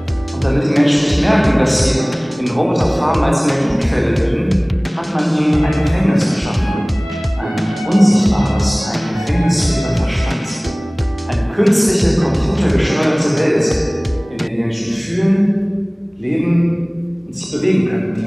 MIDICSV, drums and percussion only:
0, 0, Header, 1, 2, 480
1, 0, Start_track
1, 0, Tempo, 681818
1, 56, Time_signature, 4, 2, 24, 8
1, 10191, End_track
2, 0, Start_track
2, 0, Title_t, "Drums"
2, 57, Note_on_c, 9, 36, 115
2, 58, Note_on_c, 9, 42, 90
2, 127, Note_off_c, 9, 36, 0
2, 129, Note_off_c, 9, 42, 0
2, 196, Note_on_c, 9, 42, 58
2, 267, Note_off_c, 9, 42, 0
2, 294, Note_on_c, 9, 42, 84
2, 296, Note_on_c, 9, 36, 91
2, 364, Note_off_c, 9, 42, 0
2, 367, Note_off_c, 9, 36, 0
2, 535, Note_on_c, 9, 42, 102
2, 537, Note_on_c, 9, 26, 68
2, 542, Note_on_c, 9, 38, 126
2, 547, Note_on_c, 9, 37, 101
2, 605, Note_off_c, 9, 42, 0
2, 607, Note_off_c, 9, 26, 0
2, 612, Note_off_c, 9, 38, 0
2, 617, Note_off_c, 9, 37, 0
2, 767, Note_on_c, 9, 42, 77
2, 779, Note_on_c, 9, 36, 97
2, 838, Note_off_c, 9, 42, 0
2, 850, Note_off_c, 9, 36, 0
2, 1012, Note_on_c, 9, 36, 101
2, 1014, Note_on_c, 9, 42, 98
2, 1083, Note_off_c, 9, 36, 0
2, 1084, Note_off_c, 9, 42, 0
2, 1159, Note_on_c, 9, 38, 38
2, 1229, Note_off_c, 9, 38, 0
2, 1259, Note_on_c, 9, 42, 76
2, 1261, Note_on_c, 9, 36, 100
2, 1330, Note_off_c, 9, 42, 0
2, 1332, Note_off_c, 9, 36, 0
2, 1495, Note_on_c, 9, 26, 72
2, 1497, Note_on_c, 9, 42, 86
2, 1500, Note_on_c, 9, 38, 121
2, 1505, Note_on_c, 9, 37, 96
2, 1565, Note_off_c, 9, 26, 0
2, 1568, Note_off_c, 9, 42, 0
2, 1570, Note_off_c, 9, 38, 0
2, 1576, Note_off_c, 9, 37, 0
2, 1628, Note_on_c, 9, 42, 54
2, 1699, Note_off_c, 9, 42, 0
2, 1735, Note_on_c, 9, 42, 77
2, 1805, Note_off_c, 9, 42, 0
2, 1975, Note_on_c, 9, 36, 116
2, 1977, Note_on_c, 9, 42, 93
2, 2046, Note_off_c, 9, 36, 0
2, 2048, Note_off_c, 9, 42, 0
2, 2213, Note_on_c, 9, 42, 84
2, 2215, Note_on_c, 9, 36, 89
2, 2283, Note_off_c, 9, 42, 0
2, 2285, Note_off_c, 9, 36, 0
2, 2453, Note_on_c, 9, 42, 105
2, 2456, Note_on_c, 9, 26, 68
2, 2460, Note_on_c, 9, 38, 124
2, 2465, Note_on_c, 9, 37, 100
2, 2523, Note_off_c, 9, 42, 0
2, 2527, Note_off_c, 9, 26, 0
2, 2530, Note_off_c, 9, 38, 0
2, 2535, Note_off_c, 9, 37, 0
2, 2685, Note_on_c, 9, 42, 78
2, 2697, Note_on_c, 9, 36, 97
2, 2755, Note_off_c, 9, 42, 0
2, 2767, Note_off_c, 9, 36, 0
2, 2930, Note_on_c, 9, 36, 104
2, 2932, Note_on_c, 9, 42, 98
2, 3001, Note_off_c, 9, 36, 0
2, 3002, Note_off_c, 9, 42, 0
2, 3177, Note_on_c, 9, 42, 76
2, 3179, Note_on_c, 9, 36, 99
2, 3247, Note_off_c, 9, 42, 0
2, 3250, Note_off_c, 9, 36, 0
2, 3309, Note_on_c, 9, 36, 94
2, 3379, Note_off_c, 9, 36, 0
2, 3415, Note_on_c, 9, 26, 70
2, 3416, Note_on_c, 9, 42, 85
2, 3418, Note_on_c, 9, 38, 119
2, 3423, Note_on_c, 9, 37, 100
2, 3486, Note_off_c, 9, 26, 0
2, 3486, Note_off_c, 9, 42, 0
2, 3489, Note_off_c, 9, 38, 0
2, 3494, Note_off_c, 9, 37, 0
2, 3546, Note_on_c, 9, 42, 54
2, 3554, Note_on_c, 9, 38, 36
2, 3617, Note_off_c, 9, 42, 0
2, 3625, Note_off_c, 9, 38, 0
2, 3652, Note_on_c, 9, 46, 53
2, 3722, Note_off_c, 9, 46, 0
2, 3894, Note_on_c, 9, 36, 110
2, 3895, Note_on_c, 9, 42, 91
2, 3964, Note_off_c, 9, 36, 0
2, 3965, Note_off_c, 9, 42, 0
2, 4031, Note_on_c, 9, 42, 58
2, 4101, Note_off_c, 9, 42, 0
2, 4130, Note_on_c, 9, 42, 80
2, 4133, Note_on_c, 9, 36, 89
2, 4200, Note_off_c, 9, 42, 0
2, 4203, Note_off_c, 9, 36, 0
2, 4370, Note_on_c, 9, 42, 102
2, 4376, Note_on_c, 9, 26, 67
2, 4377, Note_on_c, 9, 38, 118
2, 4382, Note_on_c, 9, 37, 100
2, 4441, Note_off_c, 9, 42, 0
2, 4447, Note_off_c, 9, 26, 0
2, 4448, Note_off_c, 9, 38, 0
2, 4453, Note_off_c, 9, 37, 0
2, 4604, Note_on_c, 9, 42, 75
2, 4617, Note_on_c, 9, 36, 98
2, 4675, Note_off_c, 9, 42, 0
2, 4687, Note_off_c, 9, 36, 0
2, 4850, Note_on_c, 9, 36, 109
2, 4851, Note_on_c, 9, 42, 97
2, 4920, Note_off_c, 9, 36, 0
2, 4922, Note_off_c, 9, 42, 0
2, 4996, Note_on_c, 9, 38, 39
2, 5067, Note_off_c, 9, 38, 0
2, 5097, Note_on_c, 9, 42, 74
2, 5099, Note_on_c, 9, 36, 97
2, 5167, Note_off_c, 9, 42, 0
2, 5169, Note_off_c, 9, 36, 0
2, 5334, Note_on_c, 9, 26, 71
2, 5335, Note_on_c, 9, 42, 85
2, 5338, Note_on_c, 9, 38, 119
2, 5343, Note_on_c, 9, 37, 100
2, 5404, Note_off_c, 9, 26, 0
2, 5406, Note_off_c, 9, 42, 0
2, 5408, Note_off_c, 9, 38, 0
2, 5413, Note_off_c, 9, 37, 0
2, 5467, Note_on_c, 9, 42, 54
2, 5537, Note_off_c, 9, 42, 0
2, 5573, Note_on_c, 9, 42, 79
2, 5643, Note_off_c, 9, 42, 0
2, 5814, Note_on_c, 9, 36, 114
2, 5815, Note_on_c, 9, 42, 90
2, 5884, Note_off_c, 9, 36, 0
2, 5886, Note_off_c, 9, 42, 0
2, 5953, Note_on_c, 9, 42, 60
2, 6023, Note_off_c, 9, 42, 0
2, 6051, Note_on_c, 9, 42, 83
2, 6054, Note_on_c, 9, 36, 89
2, 6122, Note_off_c, 9, 42, 0
2, 6124, Note_off_c, 9, 36, 0
2, 6293, Note_on_c, 9, 42, 101
2, 6294, Note_on_c, 9, 26, 67
2, 6300, Note_on_c, 9, 38, 121
2, 6305, Note_on_c, 9, 37, 98
2, 6363, Note_off_c, 9, 42, 0
2, 6364, Note_off_c, 9, 26, 0
2, 6370, Note_off_c, 9, 38, 0
2, 6375, Note_off_c, 9, 37, 0
2, 6525, Note_on_c, 9, 42, 76
2, 6537, Note_on_c, 9, 36, 97
2, 6596, Note_off_c, 9, 42, 0
2, 6608, Note_off_c, 9, 36, 0
2, 6771, Note_on_c, 9, 36, 106
2, 6772, Note_on_c, 9, 42, 101
2, 6841, Note_off_c, 9, 36, 0
2, 6843, Note_off_c, 9, 42, 0
2, 7019, Note_on_c, 9, 42, 76
2, 7020, Note_on_c, 9, 36, 102
2, 7089, Note_off_c, 9, 42, 0
2, 7090, Note_off_c, 9, 36, 0
2, 7149, Note_on_c, 9, 36, 93
2, 7219, Note_off_c, 9, 36, 0
2, 7255, Note_on_c, 9, 26, 71
2, 7257, Note_on_c, 9, 42, 85
2, 7259, Note_on_c, 9, 38, 123
2, 7265, Note_on_c, 9, 37, 94
2, 7325, Note_off_c, 9, 26, 0
2, 7327, Note_off_c, 9, 42, 0
2, 7330, Note_off_c, 9, 38, 0
2, 7335, Note_off_c, 9, 37, 0
2, 7387, Note_on_c, 9, 42, 53
2, 7395, Note_on_c, 9, 38, 38
2, 7458, Note_off_c, 9, 42, 0
2, 7466, Note_off_c, 9, 38, 0
2, 7493, Note_on_c, 9, 42, 77
2, 7564, Note_off_c, 9, 42, 0
2, 7734, Note_on_c, 9, 36, 117
2, 7735, Note_on_c, 9, 42, 93
2, 7804, Note_off_c, 9, 36, 0
2, 7806, Note_off_c, 9, 42, 0
2, 7873, Note_on_c, 9, 42, 57
2, 7943, Note_off_c, 9, 42, 0
2, 7971, Note_on_c, 9, 42, 83
2, 7973, Note_on_c, 9, 36, 87
2, 8041, Note_off_c, 9, 42, 0
2, 8044, Note_off_c, 9, 36, 0
2, 8212, Note_on_c, 9, 42, 105
2, 8214, Note_on_c, 9, 26, 67
2, 8219, Note_on_c, 9, 38, 125
2, 8224, Note_on_c, 9, 37, 101
2, 8283, Note_off_c, 9, 42, 0
2, 8285, Note_off_c, 9, 26, 0
2, 8289, Note_off_c, 9, 38, 0
2, 8295, Note_off_c, 9, 37, 0
2, 8444, Note_on_c, 9, 42, 76
2, 8457, Note_on_c, 9, 36, 96
2, 8514, Note_off_c, 9, 42, 0
2, 8527, Note_off_c, 9, 36, 0
2, 8690, Note_on_c, 9, 36, 106
2, 8691, Note_on_c, 9, 42, 100
2, 8760, Note_off_c, 9, 36, 0
2, 8762, Note_off_c, 9, 42, 0
2, 8837, Note_on_c, 9, 38, 38
2, 8908, Note_off_c, 9, 38, 0
2, 8939, Note_on_c, 9, 42, 75
2, 8940, Note_on_c, 9, 36, 94
2, 9009, Note_off_c, 9, 42, 0
2, 9010, Note_off_c, 9, 36, 0
2, 9173, Note_on_c, 9, 26, 71
2, 9176, Note_on_c, 9, 42, 84
2, 9178, Note_on_c, 9, 38, 117
2, 9183, Note_on_c, 9, 37, 98
2, 9243, Note_off_c, 9, 26, 0
2, 9246, Note_off_c, 9, 42, 0
2, 9249, Note_off_c, 9, 38, 0
2, 9254, Note_off_c, 9, 37, 0
2, 9307, Note_on_c, 9, 42, 55
2, 9378, Note_off_c, 9, 42, 0
2, 9414, Note_on_c, 9, 42, 77
2, 9485, Note_off_c, 9, 42, 0
2, 9654, Note_on_c, 9, 36, 114
2, 9655, Note_on_c, 9, 42, 92
2, 9724, Note_off_c, 9, 36, 0
2, 9725, Note_off_c, 9, 42, 0
2, 9890, Note_on_c, 9, 42, 83
2, 9893, Note_on_c, 9, 36, 89
2, 9961, Note_off_c, 9, 42, 0
2, 9964, Note_off_c, 9, 36, 0
2, 10131, Note_on_c, 9, 42, 105
2, 10135, Note_on_c, 9, 26, 67
2, 10138, Note_on_c, 9, 38, 124
2, 10143, Note_on_c, 9, 37, 102
2, 10191, Note_off_c, 9, 26, 0
2, 10191, Note_off_c, 9, 37, 0
2, 10191, Note_off_c, 9, 38, 0
2, 10191, Note_off_c, 9, 42, 0
2, 10191, End_track
0, 0, End_of_file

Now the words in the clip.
Und damit die Menschen nicht merken, dass sie in Roboterfarmen als Energiequelle liegen, hat man ihnen ein Gefängnis geschaffen. Ein unsichtbares, ein Gefängnis für ihren Verstand. Eine künstliche, computergesteuerte Welt, in der die Menschen fühlen, leben und sich bewegen können, die